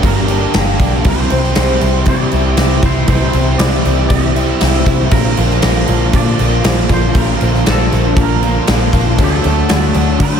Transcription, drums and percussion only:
0.03 kick loud
0.03 crash medium
0.28 crash medium
0.54 snare loud
0.54 crash medium
0.79 kick medium
0.79 crash medium
1.04 kick loud
1.04 crash medium
1.30 crash medium
1.44 snare soft
1.55 snare loud
1.55 crash medium
1.81 crash medium
2.06 kick loud
2.06 crash medium
2.31 crash medium
2.57 snare loud
2.57 crash medium
2.83 kick loud
2.83 crash medium
3.08 kick loud
3.08 crash medium
3.33 crash medium
3.59 snare loud
3.59 crash medium
3.85 snare soft
3.85 crash medium
4.10 kick loud
4.10 crash medium
4.36 crash medium
4.61 snare loud
4.61 crash medium
4.86 kick medium
4.86 crash medium
5.11 kick loud
5.11 crash medium
5.37 crash medium
5.50 snare soft
5.62 snare loud
5.62 crash medium
5.88 crash medium
6.13 kick loud
6.13 crash medium
6.39 crash medium
6.64 snare loud
6.64 crash medium
6.89 kick medium
6.89 crash medium
7.15 kick loud
7.15 crash medium
7.41 crash medium
7.54 snare soft
7.66 snare loud
7.66 crash medium
7.92 snare soft
7.92 crash medium
8.17 kick loud
8.17 crash medium
8.43 crash medium
8.67 snare loud
8.67 crash medium
8.93 kick medium
8.93 crash medium
9.19 kick loud
9.19 crash medium
9.44 crash medium
9.69 snare loud
9.69 crash medium
9.94 crash medium
10.20 kick loud
10.20 crash medium

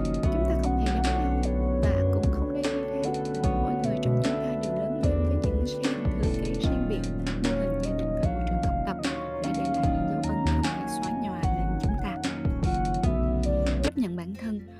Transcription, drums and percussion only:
0.05 closed hi-hat soft
0.14 closed hi-hat soft
0.23 kick loud
0.23 closed hi-hat medium
0.64 closed hi-hat medium
0.86 snare medium
1.04 snare loud
1.04 closed hi-hat medium
1.43 closed hi-hat medium
1.83 kick medium
1.83 closed hi-hat medium
2.23 kick loud
2.23 closed hi-hat medium
2.63 snare loud
2.63 closed hi-hat medium
3.04 closed hi-hat medium
3.14 closed hi-hat medium
3.25 closed hi-hat soft
3.35 closed hi-hat soft
3.44 kick loud
3.44 closed hi-hat medium
3.84 closed hi-hat medium
4.24 snare loud
4.24 closed hi-hat medium
4.63 closed hi-hat medium
5.03 kick medium
5.03 closed hi-hat medium
5.44 kick loud
5.44 closed hi-hat medium
5.83 snare loud
5.83 closed hi-hat medium
6.05 kick medium
6.23 kick medium
6.23 closed hi-hat medium
6.23 open hi-hat medium
6.34 closed hi-hat medium
6.45 closed hi-hat soft
6.54 closed hi-hat soft
6.63 kick loud
6.63 closed hi-hat medium
7.04 closed hi-hat medium
7.27 snare medium
7.44 snare loud
7.44 closed hi-hat medium
7.83 closed hi-hat medium
8.23 kick loud
8.23 closed hi-hat medium
8.63 kick loud
8.63 closed hi-hat medium
9.03 snare loud
9.03 closed hi-hat medium
9.44 closed hi-hat medium
9.54 closed hi-hat medium
9.65 closed hi-hat soft
9.74 closed hi-hat soft
9.84 kick loud
9.84 closed hi-hat medium
10.24 closed hi-hat medium
10.47 snare medium
10.64 snare loud
10.64 closed hi-hat medium
11.03 closed hi-hat medium
11.43 kick loud
11.43 closed hi-hat medium
11.83 kick loud
11.83 closed hi-hat medium
12.24 snare loud
12.24 closed hi-hat medium
12.45 kick medium
12.63 kick medium
12.63 closed hi-hat medium
12.63 open hi-hat medium
12.74 closed hi-hat medium
12.85 closed hi-hat soft
12.94 closed hi-hat soft
13.04 kick loud
13.04 closed hi-hat medium
13.43 closed hi-hat medium
13.67 snare medium
13.84 snare loud
13.84 closed hi-hat medium

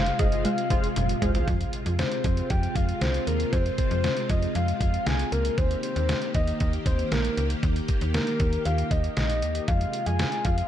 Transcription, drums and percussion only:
0.06 closed hi-hat medium
0.19 kick loud
0.19 closed hi-hat medium
0.32 closed hi-hat medium
0.45 closed hi-hat medium
0.58 closed hi-hat medium
0.70 kick loud
0.70 closed hi-hat medium
0.84 closed hi-hat medium
0.96 closed hi-hat medium
0.96 high tom medium
1.09 closed hi-hat medium
1.22 closed hi-hat medium
1.22 mid tom loud
1.35 closed hi-hat medium
1.35 floor tom loud
1.48 kick loud
1.48 closed hi-hat medium
1.61 closed hi-hat medium
1.73 closed hi-hat medium
1.86 closed hi-hat soft
1.99 snare loud
1.99 closed hi-hat medium
2.12 closed hi-hat medium
2.24 kick loud
2.24 closed hi-hat medium
2.37 closed hi-hat medium
2.50 kick loud
2.50 closed hi-hat medium
2.63 closed hi-hat soft
2.76 kick loud
2.76 closed hi-hat medium
2.89 closed hi-hat medium
3.01 snare loud
3.01 closed hi-hat medium
3.14 closed hi-hat medium
3.27 closed hi-hat medium
3.40 closed hi-hat medium
3.53 kick loud
3.53 closed hi-hat medium
3.66 closed hi-hat soft
3.78 kick medium
3.78 closed hi-hat medium
3.91 closed hi-hat medium
4.04 snare loud
4.04 closed hi-hat medium
4.17 closed hi-hat medium
4.30 kick loud
4.30 closed hi-hat medium
4.43 closed hi-hat medium
4.55 closed hi-hat medium
4.68 closed hi-hat soft
4.81 kick medium
4.81 closed hi-hat medium
4.94 closed hi-hat medium
5.07 snare loud
5.07 closed hi-hat medium
5.19 closed hi-hat medium
5.32 closed hi-hat medium
5.45 closed hi-hat medium
5.58 kick loud
5.58 closed hi-hat medium
5.71 closed hi-hat medium
5.83 closed hi-hat medium
5.96 closed hi-hat soft
6.09 snare loud
6.09 closed hi-hat medium
6.22 closed hi-hat medium
6.34 kick loud
6.34 closed hi-hat medium
6.47 closed hi-hat medium
6.60 kick loud
6.60 closed hi-hat medium
6.73 closed hi-hat soft
6.86 kick medium
6.86 closed hi-hat medium
6.99 closed hi-hat medium
7.12 snare loud
7.12 closed hi-hat medium
7.25 closed hi-hat medium
7.37 closed hi-hat medium
7.50 closed hi-hat medium
7.63 kick loud
7.63 closed hi-hat medium
7.76 closed hi-hat medium
7.88 kick medium
7.88 closed hi-hat medium
8.01 closed hi-hat medium
8.14 snare loud
8.14 closed hi-hat medium
8.27 closed hi-hat medium
8.40 kick loud
8.40 closed hi-hat medium
8.53 closed hi-hat medium
8.65 closed hi-hat medium
8.78 closed hi-hat soft
8.91 kick medium
8.91 closed hi-hat medium
9.04 closed hi-hat medium
9.17 snare loud
9.17 closed hi-hat medium
9.30 closed hi-hat medium
9.42 closed hi-hat medium
9.55 closed hi-hat medium
9.68 kick loud
9.68 closed hi-hat medium
9.81 closed hi-hat medium
9.93 closed hi-hat medium
10.06 closed hi-hat soft
10.19 snare loud
10.19 closed hi-hat medium
10.32 closed hi-hat medium
10.45 kick loud
10.45 closed hi-hat medium
10.58 closed hi-hat medium

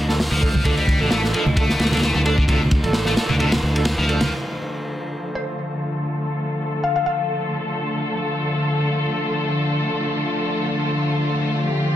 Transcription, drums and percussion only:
0.09 snare soft
0.20 snare loud
0.20 open hi-hat medium
0.43 kick medium
0.43 ride medium
0.54 kick loud
0.54 high conga medium
0.54 low conga medium
0.65 kick medium
0.65 ride medium
0.77 ride soft
0.88 kick loud
0.88 ride medium
1.11 snare loud
1.11 ride medium
1.24 snare soft
1.34 ride medium
1.47 low conga medium
1.57 kick loud
1.57 ride medium
1.70 snare soft
1.79 snare medium
1.79 ride medium
1.85 snare medium
1.85 ride medium
1.91 snare medium
1.91 ride medium
1.91 low conga medium
1.97 snare medium
1.97 ride medium
2.03 snare loud
2.03 ride medium
2.15 high conga medium
2.26 ride medium
2.38 kick medium
2.48 kick loud
2.48 ride medium
2.71 kick medium
2.71 ride medium
2.84 ride soft
2.84 high conga medium
2.93 snare loud
2.93 ride medium
3.06 snare soft
3.17 snare loud
3.17 ride medium
3.29 low conga medium
3.40 ride medium
3.52 snare loud
3.52 ride medium
3.76 ride medium
3.85 snare loud
3.85 ride medium
4.09 ride medium
4.21 snare medium
4.21 ride medium
4.21 high conga medium
4.21 low conga medium

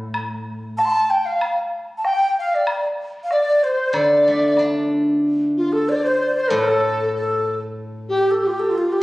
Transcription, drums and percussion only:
0.14 high woodblock medium
0.79 low woodblock soft
1.41 high woodblock medium
2.05 low woodblock soft
2.67 high woodblock medium
3.31 low woodblock soft
3.94 high woodblock medium
4.57 high woodblock soft
4.57 low woodblock soft

